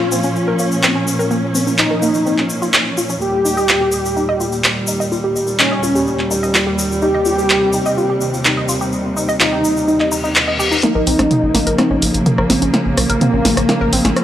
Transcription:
Already playing: string section A#2 F3 C#4, supersaw synth F4
0.12 synth arpeggio sound C4, shaker
0.23 synth arpeggio sound C#4, shaker
0.36 shaker
0.48 synth arpeggio sound A#4
0.59 synth arpeggio sound A#3, shaker
0.72 shaker
0.83 synth arpeggio sound C4, clap, shaker
0.95 synth arpeggio sound C#4
1.07 shaker
1.19 synth arpeggio sound A#4, shaker
1.31 synth arpeggio sound A#3, shaker
1.55 synth arpeggio sound C4, shaker
1.67 synth arpeggio sound C#4, shaker
1.78 supersaw synth D#4, clap, shaker
1.91 synth arpeggio sound A#4
2.02 synth arpeggio sound A#3, shaker
2.14 shaker
2.26 synth arpeggio sound C4, shaker
2.38 synth arpeggio sound C#4, clap
2.50 shaker
2.62 synth arpeggio sound F4, shaker
2.73 synth arpeggio sound C#5, clap, shaker
2.97 synth arpeggio sound F4, shaker
3.09 synth arpeggio sound C#4, shaker
3.21 string section D#2 G3, supersaw synth G4, shaker
3.45 synth arpeggio sound D#4, shaker
3.57 synth arpeggio sound D#5, shaker
3.68 synth arpeggio sound F4, clap, shaker
3.81 synth arpeggio sound G4
3.92 shaker
4.05 shaker
4.17 synth arpeggio sound D#4, shaker
4.29 synth arpeggio sound D#5
4.40 synth arpeggio sound F4, shaker
4.52 synth arpeggio sound G4, shaker
4.64 clap, shaker
4.87 synth arpeggio sound D#4, shaker
5.00 synth arpeggio sound D#5, shaker
5.12 synth arpeggio sound F4, shaker
5.24 synth arpeggio sound G4
5.36 shaker
5.47 shaker
5.59 supersaw synth C#4, synth arpeggio sound D#4, clap, shaker
5.72 synth arpeggio sound D#5
5.83 synth arpeggio sound F4, shaker
5.95 synth arpeggio sound G4, shaker
6.07 shaker
6.19 clap
6.31 synth arpeggio sound D#4, shaker
6.43 synth arpeggio sound D#5, shaker
6.54 synth arpeggio sound F4, clap, shaker
6.67 synth arpeggio sound G4
6.79 shaker
6.92 shaker
7.02 string section C3, synth arpeggio sound D#4, supersaw synth G4, shaker
7.14 synth arpeggio sound D#5
7.25 synth arpeggio sound F4, shaker
7.38 synth arpeggio sound G4, shaker
7.50 clap, shaker
7.73 synth arpeggio sound D#4, shaker
7.86 synth arpeggio sound D#5, shaker
7.98 synth arpeggio sound F4, shaker
8.10 synth arpeggio sound G4
8.21 shaker
8.34 shaker
8.44 synth arpeggio sound D#4, clap, shaker
8.57 synth arpeggio sound D#5
8.69 synth arpeggio sound F4, shaker
8.81 synth arpeggio sound G4, shaker
8.92 shaker
9.17 synth arpeggio sound D#4, shaker
9.29 synth arpeggio sound D#5, shaker
9.40 supersaw synth D#4, synth arpeggio sound F4, clap, shaker
9.53 synth arpeggio sound G4
9.64 shaker
9.77 shaker
9.88 synth arpeggio sound D#4, reverse cymbal, shaker
10.00 synth arpeggio sound D#5, clap
10.12 synth arpeggio sound D#4, shaker
10.24 synth arpeggio sound D#4, shaker
10.35 clap, shaker
10.48 synth arpeggio sound D#5
10.59 synth arpeggio sound G4, shaker
10.72 synth arpeggio sound D#4, shaker
10.83 string section C#3 F3 A#3, synth arpeggio sound A#3, supersaw synth D#4, snare, closed hi-hat, riser
10.95 analog synth bass A#1, synth arpeggio sound A#4
11.07 analog synth bass C2, synth arpeggio sound C4, open hi-hat
11.19 analog synth bass A#1, synth arpeggio sound C#4, cross-stick, snare, closed hi-hat
11.31 closed hi-hat, mid tom
11.43 analog synth bass A#1
11.55 analog synth bass A#1, synth arpeggio sound A#3, snare, open hi-hat
11.67 analog synth bass A#1, synth arpeggio sound A#4, closed hi-hat
11.78 synth arpeggio sound C4, cross-stick, snare, closed hi-hat
11.91 analog synth bass A#1, synth arpeggio sound C#4
12.02 analog synth bass A#1, open hi-hat
12.14 analog synth bass A#1, closed hi-hat
12.26 synth arpeggio sound A#3, closed hi-hat, mid tom
12.38 analog synth bass A#1, synth arpeggio sound A#4, cross-stick
12.50 analog synth bass A#1, synth arpeggio sound C4, snare, open hi-hat
12.62 analog synth bass A#1, synth arpeggio sound C#4, closed hi-hat
12.74 snare, closed hi-hat
12.86 analog synth bass A#1
12.97 analog synth bass C2, synth arpeggio sound A#3, cross-stick, open hi-hat
13.10 analog synth bass A#1, synth arpeggio sound A#4, closed hi-hat
13.21 supersaw synth A#3, synth arpeggio sound C4, closed hi-hat, mid tom
13.33 analog synth bass A#1, synth arpeggio sound C#4
13.45 analog synth bass A#1, snare, open hi-hat
13.57 analog synth bass A#1, cross-stick, closed hi-hat
13.69 synth arpeggio sound A#3, snare, closed hi-hat
13.81 analog synth bass A#1, synth arpeggio sound A#4
13.93 analog synth bass A#1, synth arpeggio sound C4, open hi-hat
14.05 analog synth bass A#1, synth arpeggio sound C#4, snare, closed hi-hat
14.16 cross-stick, closed hi-hat

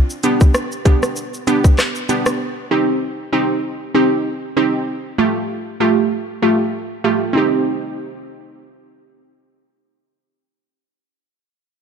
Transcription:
0.10 shaker
0.23 synth pluck B3 D4 G4, closed hi-hat, shaker
0.41 kick, shaker
0.54 cross-stick, shaker
0.72 shaker
0.85 synth pluck B3 D4 G4, kick, closed hi-hat, shaker
1.03 cross-stick, shaker
1.16 shaker
1.34 shaker
1.47 synth pluck B3 D4 G4, closed hi-hat, shaker
1.64 kick, shaker
1.79 cross-stick, clap, shaker
1.95 shaker
2.09 synth pluck B3 D4 G4, closed hi-hat, shaker
2.26 cross-stick, shaker
2.71 synth pluck C4 D#4 G4
3.33 synth pluck C4 D#4 G4
3.95 synth pluck C4 D#4 G4
4.57 synth pluck C4 D#4 G4
5.18 synth pluck A3 F4 G4
5.80 synth pluck A3 F4 G4
6.42 synth pluck A3 F4 G4
7.04 synth pluck A3 F4 G4
7.33 synth pluck C4 D#4
7.37 synth pluck G4

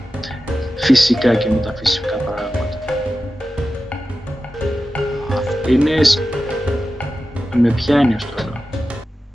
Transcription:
0.14 cowbell, djembe slap, djembe tone, high conga
0.31 bombo rim, high conga
0.48 balafon A#4, bombo rim, bombo low, cowbell, high conga, djembe tone, low conga, djembe bass
0.66 bombo rim, djembe slap
0.76 balafon C5
0.82 balafon A#4, bombo rim, cowbell, djembe slap, high conga
0.99 djembe tone, high conga
1.14 balafon D#5 F5, high conga, djembe bass
1.34 balafon C5, bombo rim, cowbell
1.51 bombo low, djembe slap, high conga, low conga
1.68 cowbell
1.85 balafon A#4, bombo rim, djembe bass
2.03 balafon C5, bombo rim, djembe slap, djembe tone
2.20 cowbell, djembe slap, high conga
2.37 balafon D#5, bombo rim
2.54 balafon D#5, bombo rim, bombo low, cowbell, djembe tone, high conga, djembe bass, low conga
2.72 bombo rim, djembe slap
2.82 balafon D#5
2.88 balafon C5, bombo rim, cowbell, djembe slap, high conga
3.06 high conga, djembe tone
3.23 djembe bass
3.40 balafon A#4, bombo rim, cowbell
3.58 balafon A#4, bombo low, djembe slap, high conga, djembe tone, low conga
3.75 cowbell
3.92 bombo rim, djembe bass
4.09 bombo rim, djembe slap, djembe tone
4.27 cowbell, djembe slap, high conga
4.44 bombo rim
4.54 balafon A#4
4.61 balafon G#4, bombo rim, bombo low, cowbell, high conga, djembe bass, low conga
4.79 bombo rim, djembe slap
4.95 balafon G#4, bombo rim, cowbell, djembe slap, high conga
5.13 djembe tone, high conga
5.29 balafon C5, djembe bass
5.47 balafon A#4, bombo rim, cowbell
5.64 bombo low, djembe slap, high conga, low conga
5.81 cowbell, djembe slap
5.98 balafon G#4, bombo rim, djembe bass
6.16 balafon A#4, bombo rim, djembe slap, djembe tone
6.33 balafon G#4, cowbell, djembe slap, high conga
6.46 balafon C5, bombo rim
6.50 balafon A#4, djembe slap
6.66 balafon G#4, bombo low, cowbell, djembe tone, djembe bass, low conga
6.84 bombo rim, djembe slap
7.00 bombo rim, cowbell, djembe slap, djembe tone, high conga
7.18 djembe tone
7.35 djembe tone, high conga, djembe bass
7.53 bombo rim, cowbell, djembe slap, high conga
7.69 bombo low, djembe slap, djembe tone, high conga, low conga
7.87 bombo rim, cowbell, djembe slap, djembe tone
8.04 bombo rim, djembe slap, djembe bass
8.22 bombo rim, djembe slap, djembe tone
8.39 cowbell, djembe slap, high conga
8.56 bombo rim, djembe slap
8.73 bombo rim, bombo low, cowbell, high conga, djembe bass, low conga, shekere
8.90 djembe slap

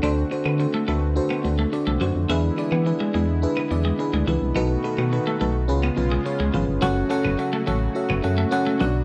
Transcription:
Already playing: analog synth pad C4 F#4
0.02 fm bass D2, fm electric piano D3 D4 F#4 A4 C5, analog synth pad D3 A3, clean electric guitar D4
0.31 fm electric piano D4 F#4 A4 C5, muted clean electric guitar stroke
0.46 fm bass D3, clean electric guitar B3
0.59 fm electric piano D4 F#4 A4 C5, muted clean electric guitar stroke
0.74 clean electric guitar A3
0.87 fm bass D2, clean electric guitar A3, fm electric piano D4 F#4 A4 B4
1.16 fm electric piano D4 F#4 A4 C5
1.31 clean electric guitar B3
1.44 fm bass D2, fm electric piano D4 F#4 A4 C5, muted clean electric guitar stroke
1.59 clean electric guitar A3
1.72 fm electric piano D4 F#4 A4 D5, muted clean electric guitar stroke
1.87 fm bass C2, clean electric guitar A3
2.01 fm bass F#2, clean electric guitar F#3, fm electric piano D4 F#4 A4 C5
2.15 fm bass F2
2.29 fm bass E2, fm electric piano E3 D4 E4 G#4 B4, analog synth pad G#3 B3 E4, clean electric guitar E4
2.57 fm electric piano D4 E4 G#4 D5, muted clean electric guitar stroke
2.72 fm bass E3, clean electric guitar B3
2.85 fm electric piano D4 E4 G#4 B4, muted clean electric guitar stroke
3.00 clean electric guitar G#3
3.14 fm bass E2, clean electric guitar G#3, fm electric piano D4 E4 G#4 B4
3.42 fm electric piano D4 E4 G#4 B4
3.57 clean electric guitar B3
3.70 fm bass E2, fm electric piano D4 E4 G#4 D5, muted clean electric guitar stroke
3.85 clean electric guitar G#3
3.99 fm electric piano D4 E4 G#4 B4, muted clean electric guitar stroke
4.13 fm bass D2, clean electric guitar G#3
4.27 fm bass C#2, clean electric guitar E3, fm electric piano D4 E4 G#4 B4
4.42 fm bass C2
4.55 fm bass B1, fm electric piano B2 D#4 F#4 A4 B4, analog synth pad D#3 A3 F#4, clean electric guitar B3
4.84 fm electric piano D#4 F#4 A4 B4, muted clean electric guitar stroke
4.98 fm bass B2, clean electric guitar B3
5.12 fm electric piano D#4 F#4 A4 B4, muted clean electric guitar stroke
5.27 clean electric guitar A3
5.40 fm bass B1, clean electric guitar A3, fm electric piano D#4 F#4 A4 B4
5.68 fm bass C#2, fm electric piano C#3 C#4 F4 G#4 B4, analog synth pad C#3 G#3 B3 F4
5.83 clean electric guitar B3
5.96 fm bass B1, fm electric piano C#4 F4 G#4 B4, muted clean electric guitar stroke
6.12 clean electric guitar G#3
6.25 fm electric piano C#4 F4 G#4 C#5, muted clean electric guitar stroke
6.40 fm bass C#2, clean electric guitar G#3
6.53 fm bass G#1, clean electric guitar F3, fm electric piano C#4 F4 G#4 B4
6.68 fm bass G1
6.81 fm bass F#1, analog synth pad C#3 F#3 A3 F#4, clean electric guitar F#3, fm electric piano C#4 F#4 A4 C#5 F#5
7.10 fm electric piano C#4 F#4 A4 C#5 F#5, muted clean electric guitar stroke
7.25 fm bass F#1, clean electric guitar B3
7.38 fm electric piano C#4 F#4 A4 C#5 F#5, muted clean electric guitar stroke
7.53 clean electric guitar A3
7.66 fm bass A1, clean electric guitar A3, fm electric piano C#4 F#4 A4 C#5 F#5
7.95 fm electric piano C#4 F#4 A4 C#5 E5
8.10 fm bass F#1, clean electric guitar B3
8.23 fm bass F#2, fm electric piano C#4 F#4 A4 C#5 F#5, muted clean electric guitar stroke
8.38 clean electric guitar A3
8.51 fm electric piano C#4 F#4 A4 C#5 F#5, muted clean electric guitar stroke
8.67 clean electric guitar A3
8.80 fm bass B1, fm electric piano B2 D4 F#4 B4 D5 F#5, analog synth pad D3 B3, clean electric guitar F#3

